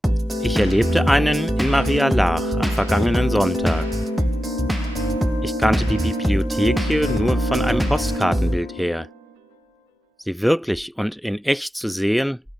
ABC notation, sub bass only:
X:1
M:4/4
L:1/16
Q:"Swing 16ths" 1/4=116
K:Am
V:1 name="Sub bass" clef=bass
A,,, z2 A,,, z2 E,,2 A,, z2 A,,,3 C,, z | A,,, z2 A,,, z2 E,, z6 z A,,, z | C,, z2 C,, z2 G,,, z G,,, z2 C,,3 _E,, z | C,, z2 C,, z2 G,,, z3 G,,,4- G,,, z |
A,,,2 z12 z2 |]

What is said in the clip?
Ich erlebte einen in Maria Lach am vergangenen Sonntag. Ich kannte die Bibliothek hier nur von einem Postkartenbild her. Sie wirklich und in echt zu sehen